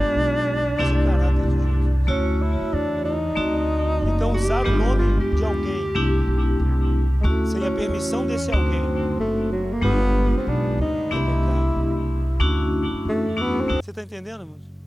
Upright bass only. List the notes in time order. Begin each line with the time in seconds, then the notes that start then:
0.03 muted upright bass stroke
0.15 B1
0.79 C2
1.43 C2
2.08 D2
2.62 muted upright bass stroke
2.73 E2
3.37 D2
4.02 F#1
4.67 G1
5.20 muted upright bass stroke
5.32 D2
5.95 C2
6.27 B1
6.60 C2
7.24 D2
7.78 muted upright bass stroke
7.89 E2
8.54 D2
9.18 F#1
9.82 G1
10.36 muted upright bass stroke
10.47 B1
10.78 D2
11.12 C2
11.76 C2
12.40 D2
12.93 muted upright bass stroke
13.05 E2
13.70 D2